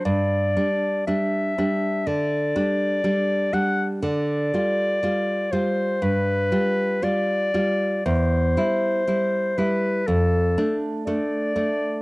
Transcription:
<<
  \new Staff \with { instrumentName = "Clarinet" } { \time 4/4 \key c \lydian \tempo 4 = 60 d''4 e''4 d''4. fis''8 | \key g \mixolydian d''4. c''8 b'4 d''4 | c''4. b'8 a'8. r16 d''4 | }
  \new Staff \with { instrumentName = "Nylon-string guitar" } { \clef bass \time 4/4 \key c \lydian g,8 <g d'>8 <g d'>8 <g d'>8 d8 <g d'>8 <g d'>8 <g d'>8 | \key g \mixolydian d8 <g f'>8 <g f'>8 <g f'>8 g,8 <g f'>8 <g f'>8 <g f'>8 | e,8 <g e'>8 <g e'>8 <g e'>8 f,8 <a d'>8 <a d'>8 <a d'>8 | }
>>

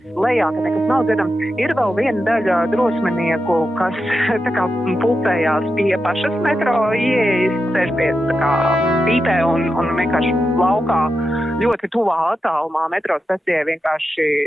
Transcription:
<<
  \new Staff \with { instrumentName = "Flugelhorn" } { \time 4/4 \key gis \minor \tempo 4 = 62 dis''4 b'4 cis''8 dis''8 dis''4 | b'4 cis''8 dis''2 r8 | e''8 cis''8 cis''4 b'8 gis'8 ais'4 | }
  \new Staff \with { instrumentName = "French horn" } { \time 4/4 \key gis \minor b'8 gis'8 dis'2 g'8 ais'8 | gis'8 fis'8 gis'4 b'8 ais'8 gis'8 b'8 | gis'8 r8 fis'8 e'8 gis'4 g'4 | }
  \new Staff \with { instrumentName = "Trumpet" } { \time 4/4 \key gis \minor r2 ais'2 | gis'4 dis'4 dis'8 cis'8 dis'4 | e'8 gis'8 fis'8 e'8 dis'8 r8 g'8 ais'8 | }
  \new Staff \with { instrumentName = "Trombone" } { \time 4/4 \key gis \minor dis'4. b16 gis16 ais4. ais8 | b4. ais8 gis4.~ gis16 r16 | e'4. cis'8 b4 ais4 | }
  \new Staff \with { instrumentName = "Tuba" } { \clef bass \time 4/4 \key gis \minor gis,2 g,2 | gis,2~ gis,8 r8 b,,4 | cis,4 e,4 dis,4 dis,4 | }
>>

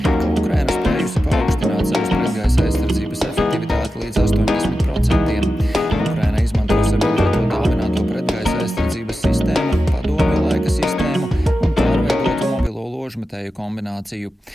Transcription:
<<
  \new Staff \with { instrumentName = "Hollow-body jazz guitar" } { \time 4/4 \key dis \phrygian \tempo 4 = 95 <ais cis' fis' ais'>16 r8. <ais cis' fis' ais'>16 <ais cis' fis' cis''>16 r8 <ais cis' fis' ais'>16 r8. <ais cis' fis' ais'>16 <ais cis' fis' ais'>16 r8 | r4 r16 <e b dis' gis'>16 r16 <e b dis' ais'>16 r4 <e b dis' gis'>16 r8. | <e b dis' gis'>16 r8. <e b dis' gis'>16 <e b dis' ais'>16 r4 <e b dis' gis'>16 r16 <e b dis' gis'>16 <e b dis' gis'>16 r8 | r4 r16 <fis cis' dis' ais'>16 r16 <fis cis' dis' cis''>16 r4 <fis cis' dis' ais'>16 r8. |
<fis cis' dis' ais'>16 r8. <fis cis' dis' ais'>16 <fis cis' dis' cis''>16 r4 <fis cis' dis' ais'>16 r16 <fis cis' dis' ais'>16 <fis cis' dis' ais'>16 r8 | }
  \new Staff \with { instrumentName = "Upright piano" } { \time 4/4 \key dis \phrygian r1 | r1 | r2 r8 gis'8 <dis' gis' b'>16 <fis' b' dis''>16 <e' ais'>16 <dis' gis'>16~ | <dis' gis'>16 r2. r8. |
r4. fis'8 ais'8 ais'16 b'16 cis''8 cis''8 | }
  \new Staff \with { instrumentName = "Upright piano" } { \time 4/4 \key dis \phrygian <fis ais cis' dis'>4~ <fis ais cis' dis'>16 r4 r16 <fis ais cis' dis'>4 r8 | <e gis b dis'>4~ <e gis b dis'>16 r4 r16 <e gis b dis'>4 r8 | <e gis b dis'>4~ <e gis b dis'>16 r4 r16 <e gis b cis' dis'>4 r8 | <fis ais cis' dis'>4~ <fis ais cis' dis'>16 r4 r16 <fis ais cis' dis'>4 r8 |
<fis ais cis' fis'>4~ <fis ais cis' fis'>16 r4 r16 <fis ais cis' dis'>4 r8 | }
  \new Staff \with { instrumentName = "Clean electric guitar" } { \clef bass \time 4/4 \key dis \phrygian fis16 r16 gis16 r8 ais16 fis16 r8. gis16 gis16 r16 fis16 gis16 r16 | e16 r16 fis16 r8 gis16 e16 r8. gis16 gis16 r16 fis16 r16 gis16 | e16 r16 fis16 r8 gis16 e16 r8. gis16 gis16 r16 fis16 gis16 r16 | fis16 r16 gis16 r8 ais16 fis16 r8. gis16 gis16 r16 fis16 r16 gis16 |
fis16 r16 gis16 r8 ais16 fis16 r8. gis16 gis16 r16 fis16 gis16 r16 | }
  \new Staff \with { instrumentName = "Upright bass" } { \clef bass \time 4/4 \key dis \phrygian dis,8. r8 dis16 r16 dis,16 r16 dis16 r16 dis16 r16 dis16 r16 b,,16 | cis,8. r8 cis16 r16 cis,16 r8 gis,,8 r16 cis,16 r16 b,,16 | cis,8. r8 cis16 r16 cis,16 r8 gis,,8 r16 fis,16 b,,16 cis,16 | dis,8. r8 dis16 r16 dis,16 r8 ais,,8 r16 dis,16 r16 cis,16 |
dis,8. r8 dis16 r16 dis,16 r8 ais,,8 r16 dis16 r16 b,,16 | }
  \new DrumStaff \with { instrumentName = "Drums" } \drummode { \time 4/4 <hh bd>16 sn16 hh16 bd16 <hh sn>16 hh16 hho16 <bd sn>16 <hh bd>16 <bd sn>16 hh8 <hh sn>8 <hho sn>8 | <hh bd>16 sn16 hh8 <hh sn>8 hh16 sn16 hh16 sn16 <hh bd>8 <hh sn>16 hh16 <hh bd sn>8 | <hh bd>16 sn16 hh16 bd16 <hh sn>8 hh16 <bd sn>16 <hh bd>16 <bd sn>16 hh8 <hh sn>16 hh16 <hh sn>8 | <hh bd>16 sn16 hh8 <hh sn>8 hh16 sn16 hh16 sn16 <hh bd>8 <hh sn>16 hh16 <hh bd sn>8 |
<hh bd>16 sn16 hh16 bd16 <hh sn>16 hh16 hho16 <bd sn>16 <hh bd>16 <bd sn>16 hh8 <hh sn>8 <hho sn>8 | }
>>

